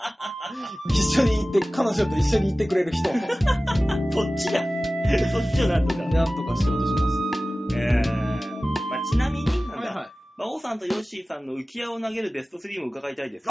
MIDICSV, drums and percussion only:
0, 0, Header, 1, 2, 480
1, 0, Start_track
1, 0, Tempo, 714286
1, 599, Time_signature, 4, 2, 24, 8
1, 7402, End_track
2, 0, Start_track
2, 0, Title_t, "Drums"
2, 601, Note_on_c, 9, 36, 75
2, 602, Note_on_c, 9, 42, 70
2, 668, Note_off_c, 9, 36, 0
2, 669, Note_off_c, 9, 42, 0
2, 846, Note_on_c, 9, 36, 83
2, 851, Note_on_c, 9, 42, 63
2, 913, Note_off_c, 9, 36, 0
2, 918, Note_off_c, 9, 42, 0
2, 1087, Note_on_c, 9, 37, 83
2, 1100, Note_on_c, 9, 42, 69
2, 1154, Note_off_c, 9, 37, 0
2, 1167, Note_off_c, 9, 42, 0
2, 1336, Note_on_c, 9, 42, 59
2, 1403, Note_off_c, 9, 42, 0
2, 1472, Note_on_c, 9, 36, 72
2, 1540, Note_off_c, 9, 36, 0
2, 1564, Note_on_c, 9, 42, 71
2, 1631, Note_off_c, 9, 42, 0
2, 1817, Note_on_c, 9, 42, 55
2, 1884, Note_off_c, 9, 42, 0
2, 2046, Note_on_c, 9, 42, 68
2, 2048, Note_on_c, 9, 37, 86
2, 2113, Note_off_c, 9, 42, 0
2, 2115, Note_off_c, 9, 37, 0
2, 2291, Note_on_c, 9, 36, 82
2, 2291, Note_on_c, 9, 42, 63
2, 2358, Note_off_c, 9, 36, 0
2, 2358, Note_off_c, 9, 42, 0
2, 2520, Note_on_c, 9, 36, 75
2, 2523, Note_on_c, 9, 42, 69
2, 2587, Note_off_c, 9, 36, 0
2, 2590, Note_off_c, 9, 42, 0
2, 2770, Note_on_c, 9, 42, 61
2, 2837, Note_off_c, 9, 42, 0
2, 3007, Note_on_c, 9, 37, 78
2, 3019, Note_on_c, 9, 42, 69
2, 3074, Note_off_c, 9, 37, 0
2, 3086, Note_off_c, 9, 42, 0
2, 3253, Note_on_c, 9, 42, 61
2, 3321, Note_off_c, 9, 42, 0
2, 3392, Note_on_c, 9, 36, 72
2, 3459, Note_off_c, 9, 36, 0
2, 3481, Note_on_c, 9, 42, 72
2, 3548, Note_off_c, 9, 42, 0
2, 3719, Note_on_c, 9, 36, 70
2, 3735, Note_on_c, 9, 42, 55
2, 3787, Note_off_c, 9, 36, 0
2, 3802, Note_off_c, 9, 42, 0
2, 3865, Note_on_c, 9, 36, 70
2, 3932, Note_off_c, 9, 36, 0
2, 3962, Note_on_c, 9, 42, 68
2, 3964, Note_on_c, 9, 37, 85
2, 4029, Note_off_c, 9, 42, 0
2, 4031, Note_off_c, 9, 37, 0
2, 4109, Note_on_c, 9, 36, 75
2, 4176, Note_off_c, 9, 36, 0
2, 4206, Note_on_c, 9, 42, 64
2, 4274, Note_off_c, 9, 42, 0
2, 4438, Note_on_c, 9, 36, 77
2, 4439, Note_on_c, 9, 42, 72
2, 4506, Note_off_c, 9, 36, 0
2, 4506, Note_off_c, 9, 42, 0
2, 4683, Note_on_c, 9, 36, 88
2, 4688, Note_on_c, 9, 42, 63
2, 4750, Note_off_c, 9, 36, 0
2, 4755, Note_off_c, 9, 42, 0
2, 4925, Note_on_c, 9, 37, 83
2, 4937, Note_on_c, 9, 42, 69
2, 4992, Note_off_c, 9, 37, 0
2, 5004, Note_off_c, 9, 42, 0
2, 5173, Note_on_c, 9, 42, 60
2, 5241, Note_off_c, 9, 42, 0
2, 5311, Note_on_c, 9, 36, 72
2, 5378, Note_off_c, 9, 36, 0
2, 5403, Note_on_c, 9, 42, 79
2, 5470, Note_off_c, 9, 42, 0
2, 5656, Note_on_c, 9, 42, 58
2, 5724, Note_off_c, 9, 42, 0
2, 5884, Note_on_c, 9, 42, 71
2, 5887, Note_on_c, 9, 37, 82
2, 5952, Note_off_c, 9, 42, 0
2, 5954, Note_off_c, 9, 37, 0
2, 6130, Note_on_c, 9, 36, 84
2, 6131, Note_on_c, 9, 42, 62
2, 6198, Note_off_c, 9, 36, 0
2, 6198, Note_off_c, 9, 42, 0
2, 6359, Note_on_c, 9, 36, 86
2, 6366, Note_on_c, 9, 38, 68
2, 6427, Note_off_c, 9, 36, 0
2, 6433, Note_off_c, 9, 38, 0
2, 7327, Note_on_c, 9, 38, 51
2, 7394, Note_off_c, 9, 38, 0
2, 7402, End_track
0, 0, End_of_file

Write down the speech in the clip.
一緒に行って、彼女と一緒に行ってくれる人を、そっちだ。そっちをなんとか。なんとかしようとしますけどね。えー、まあちなみに、なんだ、はいはい。馬王さんとヨッシーさんの浮き輪を投げるベスト3も伺いたいです。